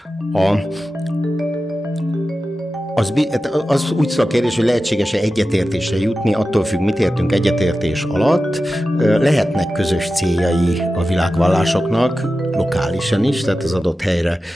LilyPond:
\new Staff \with { instrumentName = "Marimba" } { \time 6/8 \key e \dorian \tempo 4. = 70 << { r8. d''8 r4 d''8 r16 | r4. g''8 r4 | r4. a''8 r4 | r4. g''8 r4 |
r8. d''8 r4 d''8 r16 | r4. g''8 r4 | r8. e''8 r4 e''8 r16 | r8. e''8 r4 cis''8 r16 | } \\ { e16 d'16 g'8 g'16 d''16 e16 d'16 a'8 a'16 d''16 | e16 cis'16 g'16 cis''16 g'16 cis''8 cis''16 g'16 cis''16 g''16 g'16 | e16 c'16 a'16 c''16 a'16 c''8 c''16 a'16 c''16 a''16 a'16 | a,16 cis'16 g'16 cis''16 g'16 cis''8 cis''16 g'16 cis''16 g''16 g'16 |
b,16 d'16 a'8 a'16 d''16 d16 d'16 fis'8 fis'16 d''16 | e16 d'16 g'16 d''16 g'16 d''8 d''16 g'16 d''16 g''16 g'16 | f16 e'16 a'8 a'16 e''16 e16 e'16 g'8 g'16 e''16 | c16 e'16 b'8 b'16 e''16 a,16 cis'16 g'8 g'16 cis''16 | } >> }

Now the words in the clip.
A, az, az úgy szól a kérdés, hogy lehetséges-e egyetértésre jutni, attól függ, mit értünk egyetértés alatt. Lehetnek közös céljai a világvallásoknak, lokálisan is, tehát az adott helyre